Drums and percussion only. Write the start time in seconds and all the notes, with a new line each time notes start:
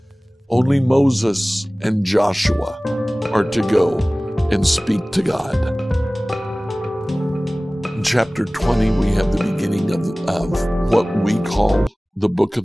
2.45 kick, closed hi-hat
2.87 closed hi-hat
3.08 closed hi-hat
3.22 cross-stick, closed hi-hat
3.63 closed hi-hat
3.99 kick, closed hi-hat
4.38 kick, closed hi-hat
4.63 kick
4.76 cross-stick, closed hi-hat
5.14 closed hi-hat
5.40 closed hi-hat
5.53 kick, closed hi-hat
5.79 cross-stick
5.91 kick, closed hi-hat
6.15 closed hi-hat
6.29 cross-stick, closed hi-hat
6.70 closed hi-hat
7.09 closed hi-hat
7.47 closed hi-hat
7.84 cross-stick, closed hi-hat
8.22 closed hi-hat
8.47 closed hi-hat
8.61 closed hi-hat, crash
9.02 closed hi-hat
9.23 closed hi-hat
9.37 cross-stick, closed hi-hat
9.78 closed hi-hat
10.16 closed hi-hat
10.55 closed hi-hat
10.92 cross-stick, closed hi-hat
11.29 closed hi-hat
11.55 closed hi-hat
11.69 closed hi-hat